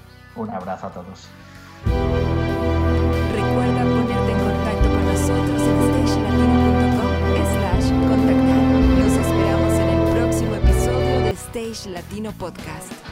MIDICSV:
0, 0, Header, 1, 8, 480
1, 0, Start_track
1, 0, Key_signature, 1, "minor"
1, 0, Tempo, 491400
1, 1823, Time_signature, 6, 3, 24, 8
1, 4698, Tempo, 486224
1, 11115, End_track
2, 0, Start_track
2, 0, Title_t, "Violin section"
2, 0, Program_c, 0, 48
2, 1826, Note_on_c, 0, 79, 38
2, 2060, Note_off_c, 0, 79, 0
2, 2071, Note_on_c, 0, 79, 34
2, 2303, Note_off_c, 0, 79, 0
2, 2317, Note_on_c, 0, 79, 35
2, 2535, Note_off_c, 0, 79, 0
2, 2546, Note_on_c, 0, 79, 35
2, 2768, Note_off_c, 0, 79, 0
2, 2779, Note_on_c, 0, 79, 35
2, 3012, Note_off_c, 0, 79, 0
2, 3023, Note_on_c, 0, 79, 39
2, 3255, Note_off_c, 0, 79, 0
2, 3266, Note_on_c, 0, 79, 42
2, 3486, Note_off_c, 0, 79, 0
2, 3498, Note_on_c, 0, 79, 37
2, 3731, Note_off_c, 0, 79, 0
2, 3746, Note_on_c, 0, 79, 39
2, 3963, Note_off_c, 0, 79, 0
2, 3974, Note_on_c, 0, 79, 39
2, 4202, Note_off_c, 0, 79, 0
2, 4214, Note_on_c, 0, 79, 35
2, 4445, Note_off_c, 0, 79, 0
2, 4456, Note_on_c, 0, 79, 43
2, 4690, Note_off_c, 0, 79, 0
2, 4702, Note_on_c, 0, 79, 45
2, 4924, Note_off_c, 0, 79, 0
2, 4936, Note_on_c, 0, 79, 38
2, 5163, Note_off_c, 0, 79, 0
2, 5175, Note_on_c, 0, 79, 46
2, 5399, Note_off_c, 0, 79, 0
2, 5410, Note_on_c, 0, 79, 44
2, 5644, Note_off_c, 0, 79, 0
2, 5656, Note_on_c, 0, 79, 39
2, 5888, Note_off_c, 0, 79, 0
2, 5900, Note_on_c, 0, 79, 45
2, 6122, Note_off_c, 0, 79, 0
2, 6134, Note_on_c, 0, 79, 51
2, 6362, Note_off_c, 0, 79, 0
2, 6373, Note_on_c, 0, 79, 43
2, 6592, Note_off_c, 0, 79, 0
2, 6604, Note_on_c, 0, 79, 45
2, 6836, Note_off_c, 0, 79, 0
2, 6848, Note_on_c, 0, 79, 47
2, 7078, Note_off_c, 0, 79, 0
2, 7090, Note_on_c, 0, 79, 42
2, 7334, Note_off_c, 0, 79, 0
2, 7348, Note_on_c, 0, 79, 46
2, 7584, Note_off_c, 0, 79, 0
2, 7586, Note_on_c, 0, 76, 56
2, 10416, Note_off_c, 0, 76, 0
2, 10459, Note_on_c, 0, 78, 50
2, 11115, Note_off_c, 0, 78, 0
2, 11115, End_track
3, 0, Start_track
3, 0, Title_t, "Violin section"
3, 0, Program_c, 1, 48
3, 1829, Note_on_c, 1, 71, 39
3, 2055, Note_off_c, 1, 71, 0
3, 2067, Note_on_c, 1, 71, 34
3, 2294, Note_off_c, 1, 71, 0
3, 2305, Note_on_c, 1, 71, 36
3, 2540, Note_off_c, 1, 71, 0
3, 2552, Note_on_c, 1, 71, 37
3, 2782, Note_off_c, 1, 71, 0
3, 2793, Note_on_c, 1, 71, 36
3, 3006, Note_off_c, 1, 71, 0
3, 3018, Note_on_c, 1, 71, 36
3, 3234, Note_off_c, 1, 71, 0
3, 3246, Note_on_c, 1, 71, 43
3, 3480, Note_off_c, 1, 71, 0
3, 3492, Note_on_c, 1, 71, 34
3, 3721, Note_off_c, 1, 71, 0
3, 3733, Note_on_c, 1, 71, 38
3, 3964, Note_off_c, 1, 71, 0
3, 3976, Note_on_c, 1, 71, 39
3, 4207, Note_off_c, 1, 71, 0
3, 4219, Note_on_c, 1, 71, 38
3, 4455, Note_off_c, 1, 71, 0
3, 4470, Note_on_c, 1, 71, 38
3, 4691, Note_off_c, 1, 71, 0
3, 4703, Note_on_c, 1, 71, 45
3, 4923, Note_off_c, 1, 71, 0
3, 4935, Note_on_c, 1, 71, 42
3, 5173, Note_off_c, 1, 71, 0
3, 5183, Note_on_c, 1, 71, 42
3, 5400, Note_off_c, 1, 71, 0
3, 5411, Note_on_c, 1, 71, 44
3, 5647, Note_off_c, 1, 71, 0
3, 5659, Note_on_c, 1, 71, 45
3, 5894, Note_off_c, 1, 71, 0
3, 5906, Note_on_c, 1, 71, 41
3, 6120, Note_off_c, 1, 71, 0
3, 6132, Note_on_c, 1, 71, 47
3, 6360, Note_off_c, 1, 71, 0
3, 6372, Note_on_c, 1, 71, 44
3, 6610, Note_off_c, 1, 71, 0
3, 6630, Note_on_c, 1, 71, 44
3, 6840, Note_off_c, 1, 71, 0
3, 6852, Note_on_c, 1, 71, 48
3, 7083, Note_off_c, 1, 71, 0
3, 7094, Note_on_c, 1, 71, 45
3, 7321, Note_off_c, 1, 71, 0
3, 7333, Note_on_c, 1, 71, 42
3, 7572, Note_on_c, 1, 72, 58
3, 7577, Note_off_c, 1, 71, 0
3, 10409, Note_off_c, 1, 72, 0
3, 10445, Note_on_c, 1, 74, 46
3, 11115, Note_off_c, 1, 74, 0
3, 11115, End_track
4, 0, Start_track
4, 0, Title_t, "Viola section"
4, 0, Program_c, 2, 48
4, 1822, Note_on_c, 2, 67, 37
4, 2058, Note_off_c, 2, 67, 0
4, 2074, Note_on_c, 2, 67, 33
4, 2304, Note_off_c, 2, 67, 0
4, 2318, Note_on_c, 2, 67, 38
4, 2538, Note_off_c, 2, 67, 0
4, 2549, Note_on_c, 2, 67, 34
4, 2764, Note_off_c, 2, 67, 0
4, 2776, Note_on_c, 2, 67, 34
4, 3012, Note_off_c, 2, 67, 0
4, 3026, Note_on_c, 2, 67, 37
4, 3241, Note_off_c, 2, 67, 0
4, 3253, Note_on_c, 2, 67, 40
4, 3489, Note_off_c, 2, 67, 0
4, 3502, Note_on_c, 2, 67, 36
4, 3724, Note_off_c, 2, 67, 0
4, 3735, Note_on_c, 2, 67, 39
4, 3964, Note_off_c, 2, 67, 0
4, 3975, Note_on_c, 2, 67, 39
4, 4203, Note_off_c, 2, 67, 0
4, 4215, Note_on_c, 2, 67, 37
4, 4449, Note_off_c, 2, 67, 0
4, 4461, Note_on_c, 2, 67, 35
4, 4684, Note_off_c, 2, 67, 0
4, 4696, Note_on_c, 2, 67, 42
4, 4927, Note_off_c, 2, 67, 0
4, 4939, Note_on_c, 2, 67, 42
4, 5164, Note_off_c, 2, 67, 0
4, 5176, Note_on_c, 2, 67, 45
4, 5403, Note_off_c, 2, 67, 0
4, 5415, Note_on_c, 2, 67, 43
4, 5643, Note_off_c, 2, 67, 0
4, 5655, Note_on_c, 2, 67, 40
4, 5892, Note_off_c, 2, 67, 0
4, 5903, Note_on_c, 2, 67, 38
4, 6134, Note_off_c, 2, 67, 0
4, 6145, Note_on_c, 2, 67, 48
4, 6370, Note_off_c, 2, 67, 0
4, 6382, Note_on_c, 2, 67, 43
4, 6601, Note_off_c, 2, 67, 0
4, 6613, Note_on_c, 2, 67, 48
4, 6836, Note_off_c, 2, 67, 0
4, 6848, Note_on_c, 2, 67, 46
4, 7090, Note_off_c, 2, 67, 0
4, 7101, Note_on_c, 2, 67, 44
4, 7331, Note_off_c, 2, 67, 0
4, 7342, Note_on_c, 2, 67, 40
4, 7582, Note_off_c, 2, 67, 0
4, 7583, Note_on_c, 2, 69, 49
4, 10415, Note_off_c, 2, 69, 0
4, 10453, Note_on_c, 2, 69, 45
4, 11115, Note_off_c, 2, 69, 0
4, 11115, End_track
5, 0, Start_track
5, 0, Title_t, "French horn section"
5, 0, Program_c, 3, 60
5, 1817, Note_on_c, 3, 64, 62
5, 3216, Note_off_c, 3, 64, 0
5, 3257, Note_on_c, 3, 59, 61
5, 3966, Note_on_c, 3, 55, 62
5, 3974, Note_off_c, 3, 59, 0
5, 4680, Note_off_c, 3, 55, 0
5, 4696, Note_on_c, 3, 62, 73
5, 6130, Note_on_c, 3, 59, 73
5, 6137, Note_off_c, 3, 62, 0
5, 6839, Note_off_c, 3, 59, 0
5, 6856, Note_on_c, 3, 55, 71
5, 7577, Note_on_c, 3, 60, 80
5, 7586, Note_off_c, 3, 55, 0
5, 8988, Note_off_c, 3, 60, 0
5, 9012, Note_on_c, 3, 64, 82
5, 10289, Note_off_c, 3, 64, 0
5, 10457, Note_on_c, 3, 66, 73
5, 11115, Note_off_c, 3, 66, 0
5, 11115, End_track
6, 0, Start_track
6, 0, Title_t, "Cello section"
6, 0, Program_c, 4, 48
6, 1821, Note_on_c, 4, 40, 46
6, 2458, Note_off_c, 4, 40, 0
6, 2539, Note_on_c, 4, 40, 46
6, 3171, Note_off_c, 4, 40, 0
6, 3256, Note_on_c, 4, 40, 48
6, 3888, Note_off_c, 4, 40, 0
6, 3973, Note_on_c, 4, 40, 46
6, 4613, Note_off_c, 4, 40, 0
6, 4700, Note_on_c, 4, 40, 54
6, 5335, Note_off_c, 4, 40, 0
6, 5418, Note_on_c, 4, 40, 52
6, 6053, Note_off_c, 4, 40, 0
6, 6136, Note_on_c, 4, 40, 61
6, 6772, Note_off_c, 4, 40, 0
6, 6851, Note_on_c, 4, 40, 56
6, 7498, Note_off_c, 4, 40, 0
6, 7581, Note_on_c, 4, 40, 56
6, 10414, Note_off_c, 4, 40, 0
6, 10455, Note_on_c, 4, 40, 52
6, 11115, Note_off_c, 4, 40, 0
6, 11115, End_track
7, 0, Start_track
7, 0, Title_t, "Double bass section"
7, 0, Program_c, 5, 48
7, 1828, Note_on_c, 5, 28, 47
7, 2462, Note_off_c, 5, 28, 0
7, 2546, Note_on_c, 5, 28, 47
7, 3175, Note_off_c, 5, 28, 0
7, 3259, Note_on_c, 5, 28, 50
7, 3890, Note_off_c, 5, 28, 0
7, 3980, Note_on_c, 5, 28, 47
7, 4617, Note_off_c, 5, 28, 0
7, 4703, Note_on_c, 5, 28, 49
7, 5337, Note_off_c, 5, 28, 0
7, 5425, Note_on_c, 5, 28, 53
7, 6057, Note_off_c, 5, 28, 0
7, 6142, Note_on_c, 5, 28, 56
7, 6774, Note_off_c, 5, 28, 0
7, 6860, Note_on_c, 5, 28, 55
7, 7503, Note_off_c, 5, 28, 0
7, 7592, Note_on_c, 5, 28, 59
7, 10419, Note_off_c, 5, 28, 0
7, 10453, Note_on_c, 5, 28, 48
7, 11115, Note_off_c, 5, 28, 0
7, 11115, End_track
8, 0, Start_track
8, 0, Title_t, "Taiko and cinematic ensemble drums"
8, 1816, Note_on_c, 9, 41, 43
8, 1914, Note_off_c, 9, 41, 0
8, 4695, Note_on_c, 9, 41, 45
8, 4793, Note_off_c, 9, 41, 0
8, 7583, Note_on_c, 9, 41, 46
8, 7682, Note_off_c, 9, 41, 0
8, 8661, Note_on_c, 9, 41, 35
8, 8759, Note_off_c, 9, 41, 0
8, 10451, Note_on_c, 9, 41, 45
8, 10549, Note_off_c, 9, 41, 0
8, 11115, End_track
0, 0, End_of_file